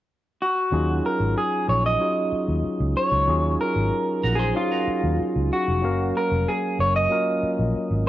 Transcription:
0.42 F#4
0.72 D#2 F#3 C#4 D#4 F4 G#4
1.06 A#4
1.20 G#1
1.38 G#4
1.68 A#1 C#5
1.86 D#5
2.00 F#3 C#4 D#4 F4 G#4
2.32 muted fingered electric bass stroke
2.48 D#2
2.64 muted fingered electric bass stroke
2.80 C#2
2.97 C#5
3.12 C#2
3.27 D#2 F#3 C#4 D#4 F4 G#4
3.61 A#4
3.76 G#1
4.23 A#1 F#4 A#4
4.35 G#4 C5
4.40 G#4
4.54 F#3 C#4 D#4 F4 G#4 F5
4.71 F#4 A#4
4.87 muted fingered electric bass stroke
5.03 D#2
5.20 muted fingered electric bass stroke
5.36 C#2
5.53 F#4
5.68 F1
5.82 F#1 F#3 A#3 C#4 A#4 F5
6.17 A#4
6.31 F1
6.48 G#4
6.79 F#1 C#5
6.96 D#5
7.09 F#3 A#3 C#4 F4 A#4
7.43 muted fingered electric bass stroke
7.59 A#1
7.75 muted fingered electric bass stroke
7.91 G#1

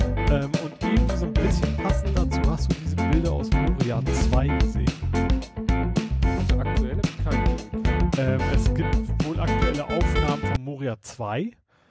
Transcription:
0.00 G1 B3, muted clean electric guitar stroke, kick, closed hi-hat, cowbell
0.17 F3 B3 E4 A4
0.27 A3, muted clean electric guitar stroke, kick, closed hi-hat
0.42 muted clean electric guitar stroke, closed hi-hat
0.54 muted clean electric guitar stroke, snare, closed hi-hat, cowbell
0.72 muted clean electric guitar stroke
0.81 F3 A3 B3 E4 A4, muted fingered electric bass stroke, closed hi-hat
0.97 A1 B3, muted clean electric guitar stroke, kick, snare, closed hi-hat
1.09 B1, muted clean electric guitar stroke, closed hi-hat, cowbell
1.24 A3, muted clean electric guitar stroke
1.35 B1 F3 B3 E4 A4, muted clean electric guitar stroke, kick, open hi-hat, cowbell
1.51 D2 F3, muted clean electric guitar stroke, kick
1.62 D2 A3, muted clean electric guitar stroke, snare, closed hi-hat, cowbell
1.78 F3 B3 E4 A4, muted clean electric guitar stroke
1.89 C2, muted clean electric guitar stroke, kick, closed hi-hat, cowbell
2.05 C#2 G3, muted clean electric guitar stroke, snare
2.16 D2 C4, muted clean electric guitar stroke, kick, closed hi-hat
2.31 F#3 C4 F4 A4
2.43 A3, muted clean electric guitar stroke, kick, closed hi-hat
2.58 C2, muted clean electric guitar stroke
2.70 muted fingered electric bass stroke, muted clean electric guitar stroke, snare, closed hi-hat
2.86 F2, muted clean electric guitar stroke
2.97 F#3 A3 C4 F4 A4, closed hi-hat
3.12 C4, muted clean electric guitar stroke, kick, snare
3.25 D2, muted clean electric guitar stroke, closed hi-hat
3.40 A3, muted clean electric guitar stroke
3.52 D3 F#3 C4 F4 A4, muted clean electric guitar stroke, kick, closed hi-hat
3.67 F3, muted clean electric guitar stroke, kick
3.80 snare, closed hi-hat
3.94 C3 F#3, muted clean electric guitar stroke
4.06 C2 F#3 C4 F4 A4, muted clean electric guitar stroke, open hi-hat
4.21 C#2 A3, muted clean electric guitar stroke, kick, snare
4.32 D2 C4, muted clean electric guitar stroke, kick, closed hi-hat
4.48 F#3 C4 F4 A4
4.60 A3, kick, closed hi-hat
4.75 C2, muted clean electric guitar stroke
4.87 muted fingered electric bass stroke, muted clean electric guitar stroke, snare, closed hi-hat
5.02 F1, muted clean electric guitar stroke
5.13 F#3 A3 C4 F4 A4, closed hi-hat
5.29 C4, muted clean electric guitar stroke, kick, snare
5.41 muted clean electric guitar stroke, closed hi-hat
5.56 A3, muted clean electric guitar stroke, muted fingered electric bass stroke
5.68 A1 F#3 C4 F4 A4, muted clean electric guitar stroke, kick, closed hi-hat
5.83 F3, muted clean electric guitar stroke
5.96 A3, muted clean electric guitar stroke, snare, closed hi-hat
6.11 C2, muted clean electric guitar stroke
6.22 F1 F#3 C4 F4 A4, kick, open hi-hat
6.38 F#1 F#3, muted clean electric guitar stroke, snare
6.49 G1 B3, muted clean electric guitar stroke, kick, closed hi-hat
6.65 F3 B3 D4 A4
6.76 A3, muted clean electric guitar stroke, kick, closed hi-hat
6.91 F1, muted clean electric guitar stroke
7.03 muted clean electric guitar stroke, muted fingered electric bass stroke, snare, closed hi-hat
7.19 G1, muted clean electric guitar stroke
7.31 F3 A3 B3 D4 A4, closed hi-hat
7.46 B3, muted clean electric guitar stroke, kick, snare
7.58 muted clean electric guitar stroke, closed hi-hat
7.73 A3, muted fingered electric bass stroke, muted clean electric guitar stroke
7.85 D2 F3 B3 D4 A4, muted clean electric guitar stroke, kick, closed hi-hat
8.00 F3, muted clean electric guitar stroke, kick
8.13 snare, closed hi-hat
8.27 G2 G3, muted clean electric guitar stroke
8.38 F1 F3 B3 D4 A4, muted clean electric guitar stroke, open hi-hat
8.54 F#1 A3, muted clean electric guitar stroke, kick, snare
8.66 G1 B3, muted clean electric guitar stroke, kick, closed hi-hat
8.82 F3 B3 D4 A4
8.93 A3, muted clean electric guitar stroke, kick, closed hi-hat
9.08 A1, muted clean electric guitar stroke
9.20 muted clean electric guitar stroke, snare, closed hi-hat
9.35 G1, muted clean electric guitar stroke
9.46 F3 A3 B3 D4 A4, closed hi-hat
9.62 B3 A4, muted clean electric guitar stroke, kick, snare
9.74 muted clean electric guitar stroke, closed hi-hat
9.88 A3 A4, muted clean electric guitar stroke, muted fingered electric bass stroke
10.01 D2 F3 B3 D4 A4, muted clean electric guitar stroke, kick, closed hi-hat
10.15 F3 A4, muted clean electric guitar stroke, kick
10.28 A3, muted clean electric guitar stroke, snare, closed hi-hat
10.43 G2 F3 B3 D4 A4, muted clean electric guitar stroke

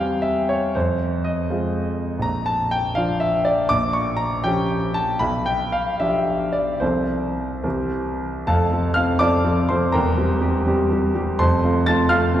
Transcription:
Already playing: E2 G3 F5 G5 G#5 A#5
0.00 C4 G4
0.22 E5
0.49 C#5
0.75 F2 C5
1.24 D#5
1.50 G#3 C4 F4
2.19 A#1 A#5
2.46 A5
2.71 G5
2.95 F3 D4 F4 F5
3.20 E5
3.45 D5
3.69 A#1 D6
3.93 C#6
4.17 A#5
4.44 F3 C#4 G4 G5
4.94 A5
5.19 B1 B5
5.46 G5
5.72 F5
6.00 F3 D4 G4 E5
6.52 D5
6.80 C2 F3 C4 A4 C5
7.63 C2 E3 C4 G4
8.47 F1 F2 A4 F5 A5
8.71 F3 C4 A4
8.94 F3 C4 A4 F5 F6
9.19 F3 C4 A4 D5 A5 D6
9.44 F3 C4 A4
9.69 F3 C4 A4 C5 C6
9.92 E1 E2 A#4 G5 A#5
10.17 G3 C4 G4
10.40 G3 C4 G4
10.66 G3 C4 G4
10.91 G3 C4 G4
11.15 G3 C4 G4
11.38 F1 F2 C5 A5 C6
11.63 A3 C4 F4
11.86 A3 C4 F4 A5 A6
12.09 A3 C4 F4 F5 C6 F6
12.34 A3 C4 F4

